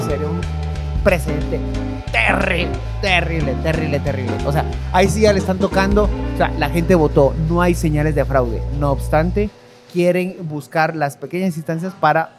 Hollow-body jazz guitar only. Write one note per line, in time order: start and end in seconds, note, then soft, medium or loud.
1.28 1.72 G#3 medium
1.28 1.72 C4 medium
1.28 1.72 D4 medium
1.75 1.93 G#3 medium
1.75 1.94 C4 medium
1.75 1.94 D4 medium
2.29 2.40 G#3 medium
2.29 2.40 C4 medium
2.29 2.40 D4 medium
2.61 2.72 G3 medium
2.61 2.73 C#4 medium
2.61 2.73 F4 medium
3.42 3.59 D3 medium
3.42 3.59 A3 medium
3.42 3.60 C4 medium
3.42 3.60 F4 medium
3.75 3.92 D3 soft
3.75 3.92 A3 soft
3.75 3.92 C4 soft
3.75 3.93 F4 medium
4.28 4.70 G3 medium
4.28 4.71 B3 medium
4.28 4.71 F4 medium
4.28 4.71 G#4 medium
5.71 5.98 F3 medium
5.71 6.05 C4 medium
5.71 6.05 D#4 medium
5.71 6.05 A#4 medium
5.98 10.15 G#3 medium
6.12 10.22 C4 medium
6.23 10.28 D4 medium